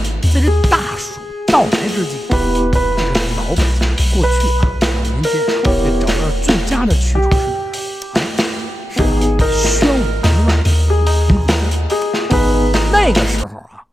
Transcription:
0.00 0.20 G#1 loud
0.04 closed hi-hat soft
0.23 0.60 D#2 loud
0.23 open hi-hat medium
0.47 2.17 G#4 medium
0.64 kick loud
0.64 open hi-hat medium
1.48 snare medium
1.48 open hi-hat medium
1.72 snare loud
1.72 open hi-hat medium
1.89 open hi-hat medium
2.30 3.53 E1 loud
2.30 2.69 B3 medium
2.30 2.70 E4 medium
2.30 2.71 G4 medium
2.30 2.70 B4 medium
2.30 kick loud
2.30 open hi-hat medium
2.55 closed hi-hat soft
2.73 3.50 B4 medium
2.73 kick medium
2.73 open hi-hat medium
2.97 snare soft
3.15 snare loud
3.15 open hi-hat medium
3.56 3.94 B1 loud
3.56 snare soft
3.56 open hi-hat medium
3.81 snare soft
3.98 5.20 B1 medium
3.98 open hi-hat medium
4.23 4.77 B4 medium
4.40 open hi-hat medium
4.63 kick medium
4.81 snare loud
4.81 open hi-hat medium
5.05 closed hi-hat soft
5.23 5.62 A#4 medium
5.23 open hi-hat medium
5.48 snare soft
5.63 6.87 E1 medium
5.63 6.02 B3 medium
5.63 6.03 E4 medium
5.63 6.04 G4 medium
5.63 6.04 C#5 medium
5.63 kick loud
5.63 open hi-hat medium
6.07 snare medium
6.07 open hi-hat medium
6.48 snare loud
6.48 open hi-hat medium
6.71 closed hi-hat soft
6.90 7.27 B1 loud
6.90 open hi-hat medium
7.15 8.84 G4 medium
7.31 kick loud
7.31 open hi-hat medium
7.73 open hi-hat medium
8.15 snare medium
8.15 open hi-hat medium
8.38 snare loud
8.38 open hi-hat medium
8.96 10.20 G#1 loud
8.96 9.36 B3 medium
8.96 9.37 D#4 medium
8.96 9.37 G#4 medium
8.96 kick loud
8.96 open hi-hat medium
8.96 tabla na soft
9.21 closed hi-hat soft
9.21 tabla na soft
9.39 10.17 A#4 medium
9.39 kick medium
9.39 open hi-hat medium
9.39 tabla na medium
9.64 snare soft
9.64 tabla na soft
9.81 snare loud
9.81 open hi-hat medium
9.81 tabla na soft
10.23 10.61 D#2 loud
10.23 snare soft
10.23 open hi-hat medium
10.23 tabla na medium
10.46 snare soft
10.46 tabla na soft
10.65 11.86 D#2 medium
10.65 open hi-hat medium
10.65 tabla na soft
10.88 11.44 G#4 medium
10.88 tabla na soft
11.06 open hi-hat medium
11.06 tabla na medium
11.30 kick medium
11.30 tabla na soft
11.48 snare loud
11.48 open hi-hat medium
11.48 tabla na soft
11.71 closed hi-hat soft
11.71 tabla na soft
11.90 12.29 G#4 medium
11.90 open hi-hat medium
11.90 tabla na medium
12.13 snare soft
12.13 tabla na soft
12.30 13.44 G#1 loud
12.30 12.69 B3 medium
12.30 12.70 D#4 medium
12.30 12.71 G#4 medium
12.30 12.70 B4 medium
12.30 kick loud
12.30 open hi-hat medium
12.30 tabla na soft
12.54 tabla na soft
12.74 snare medium
12.74 open hi-hat medium
12.74 tabla na medium
12.96 tabla na soft
13.15 snare loud
13.15 open hi-hat medium
13.15 tabla na soft
13.38 closed hi-hat soft

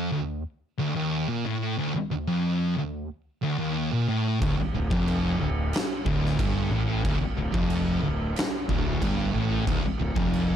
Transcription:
0.00 0.12 F2 loud
0.13 0.39 D2 medium
0.79 0.95 D2 loud
0.96 1.28 D#2 loud
1.29 1.44 A#2 loud
1.46 1.77 A2 medium
1.77 1.93 D2 loud
1.95 muted distorted electric guitar stroke medium
2.11 2.27 D2 medium
2.28 2.76 F2 loud
2.77 3.03 D2 medium
3.43 3.58 D2 loud
3.59 3.91 D#2 loud
3.92 4.08 A#2 loud
4.08 4.41 A2 medium
4.42 4.57 D1 loud
4.42 4.57 D2 loud
4.42 kick loud
4.42 crash medium
4.58 muted fingered electric bass stroke soft
4.58 muted distorted electric guitar stroke medium
4.74 4.90 D1 medium
4.74 4.90 D2 medium
4.90 5.37 F1 medium
4.90 5.39 F2 loud
4.90 kick loud
5.08 crash medium
5.40 5.71 D1 medium
5.40 5.66 D2 medium
5.73 snare loud
5.73 crash medium
6.06 6.37 D1 medium
6.06 6.38 D2 loud
6.06 kick loud
6.26 snare soft
6.39 6.70 G1 medium
6.39 6.71 G2 loud
6.39 kick loud
6.39 crash medium
6.71 7.02 A1 medium
6.71 7.04 A2 loud
7.05 7.20 D1 loud
7.05 7.20 D2 loud
7.05 kick loud
7.05 crash medium
7.21 muted fingered electric bass stroke soft
7.21 muted distorted electric guitar stroke medium
7.38 7.53 D1 medium
7.38 7.53 D2 medium
7.53 8.00 F1 medium
7.53 8.02 F2 loud
7.53 kick loud
7.70 crash medium
8.03 8.34 D1 medium
8.03 8.30 D2 medium
8.36 snare loud
8.36 crash medium
8.69 9.00 D1 medium
8.69 9.01 D2 loud
8.69 kick loud
9.02 9.32 G1 medium
9.02 9.34 G2 loud
9.02 kick loud
9.02 crash medium
9.34 9.65 A1 medium
9.34 9.66 A2 loud
9.67 9.83 D1 loud
9.67 9.83 D2 loud
9.67 kick loud
9.67 crash medium
9.84 muted fingered electric bass stroke soft
9.84 muted distorted electric guitar stroke medium
10.00 10.15 D1 medium
10.00 10.15 D2 medium
10.16 10.55 F1 medium
10.16 10.55 F2 loud
10.16 kick loud
10.33 crash medium

